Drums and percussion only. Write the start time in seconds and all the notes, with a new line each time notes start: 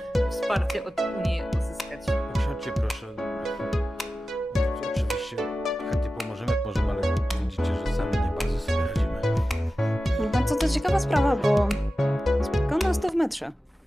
0.15 kick
0.56 kick
0.70 finger snap
1.25 kick
1.53 kick
1.80 finger snap
2.08 kick
2.35 kick
2.76 kick
2.90 finger snap
3.73 kick
4.00 finger snap
4.55 kick
4.97 kick
5.10 finger snap
5.93 kick
6.20 finger snap
6.48 kick
6.76 kick
7.17 kick
7.30 finger snap
8.13 kick
8.40 finger snap
8.96 kick
9.37 kick
9.51 finger snap
10.06 kick
10.34 kick
10.61 finger snap
10.88 kick
11.16 kick
11.57 kick
11.71 finger snap
12.54 kick
12.81 finger snap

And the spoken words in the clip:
to wsparcie od, u niej uzyskać. Usiądźcie proszę. Oczywiście chętnie pomożemy jak możemy, ale widzicie, że sami nie bardzo sobie radzimy. Wie pan co, to ciekawa sprawa, bo spotkał nas to w metrze.